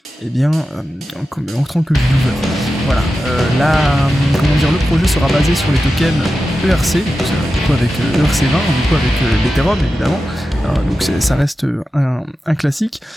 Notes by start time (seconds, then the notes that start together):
0.05 closed hi-hat
0.53 closed hi-hat
1.01 closed hi-hat
1.48 closed hi-hat
1.95 E1 E2 B2, kick, open hi-hat
2.07 E1 E2 B2
2.19 E1 E2 B2, open hi-hat
2.42 E1 E2 B2, snare, open hi-hat
2.55 E1 E2 B2
2.66 E1 E2 B2, open hi-hat
2.78 E1 E2 B2
2.90 E1 E2 B2, kick, open hi-hat
3.02 E1 E2 B2
3.14 muted distorted electric guitar stroke, muted picked electric bass stroke, open hi-hat
3.26 E1 E2 B2
3.38 E1 E2 B2, snare, open hi-hat
3.51 E1 E2 B2
3.62 open hi-hat
3.74 D2 D3 A3, kick
3.85 E1 E2 B2, kick, open hi-hat
3.98 muted distorted electric guitar stroke, muted picked electric bass stroke
4.09 E1 E2 B2, open hi-hat
4.21 E1 E2 B2
4.33 snare, open hi-hat
4.44 E1 E2 B2, kick
4.56 A1 A2 E3, open hi-hat
4.68 E1 E2 B2
4.80 E1 E2 B2, kick, open hi-hat
4.93 muted distorted electric guitar stroke, muted picked electric bass stroke
5.04 E1 E2 B2, kick, open hi-hat
5.15 E1 E2 B2
5.27 A1 A2 E3, snare, open hi-hat
5.40 G1 G2 D3 G3, kick
5.53 open hi-hat
5.64 muted distorted electric guitar stroke, muted picked electric bass stroke
5.76 E1 E2 B2, kick, crash
5.88 E1 E2 B2
6.00 E1 E2 B2, open hi-hat
6.24 E1 E2 B2, snare, open hi-hat
6.36 E1 E2 B2
6.47 E1 E2 B2, open hi-hat
6.60 E1 E2 B2
6.71 E1 E2 B2, kick, open hi-hat
6.83 E1 E2 B2
6.95 muted distorted electric guitar stroke, muted picked electric bass stroke, open hi-hat
7.07 E1 E2 B2
7.19 E1 E2 B2, snare, open hi-hat
7.30 E1 E2 B2
7.42 open hi-hat
7.54 D2 D3 A3, kick
7.65 E1 E2 B2, kick, open hi-hat
7.78 muted distorted electric guitar stroke, muted picked electric bass stroke
7.89 E1 E2 B2, open hi-hat
8.01 E1 E2 B2
8.13 snare, open hi-hat
8.24 E1 E2 B2, kick
8.36 G1 G2 D3, open hi-hat
8.48 E1 E2 B2 E3
8.61 open hi-hat
8.84 D2 D3 A3, kick, open hi-hat
8.96 E1 E2 B2
9.08 G1 G2 D3 G3, kick
9.32 A1 A2 E3 A3, kick
9.46 snare
9.56 E1, kick, crash
9.80 E1, kick
10.04 E1, snare, open hi-hat
10.17 snare
10.28 E1
10.52 D2, kick, open hi-hat
10.76 E1, kick
10.89 snare
10.99 E1, snare, open hi-hat
11.24 G1, kick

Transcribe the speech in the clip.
eh bien, euh, en, tant que viewer. Voilà. Euh, là, euh, comment dire, le projet sera basé sur les tokens ERC, donc du coup avec ERC20, du coup avec l'Ethereum évidemment. donc ça reste un, un, classique.